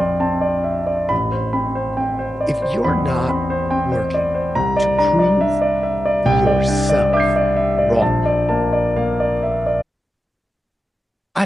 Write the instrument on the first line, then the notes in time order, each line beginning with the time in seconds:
grand piano
Already playing: F2 C4 E5 A5 C6 F6 A6 D7
0.00 D5
0.20 C4 A5
0.41 D5
0.64 E5
0.87 D5
1.09 A1 B5
1.32 C5
1.53 C4 B5
1.75 C5
1.97 C4 G5
2.19 C5
2.41 D5
2.62 C5
2.84 E2 B5
3.07 C5
3.29 C4 B5
3.50 C5
3.70 C4 G5
3.92 C5
4.14 D5
4.35 C5
4.55 C2 A#5
4.76 D5
4.98 D4 A#5
5.19 D5
5.41 D4 E5
5.62 D5
5.83 E5
6.05 D5
6.26 C2 G5
6.46 D5
6.68 D4 G5
6.89 D5
7.13 D4 E5 D6 G6
7.20 C7
7.36 D5
7.56 E5
7.79 D5
8.02 A#1 A5
8.26 D5
8.49 A#3 A5
8.73 D5
8.96 A#3 F5
9.20 D5
9.43 E5
9.66 D5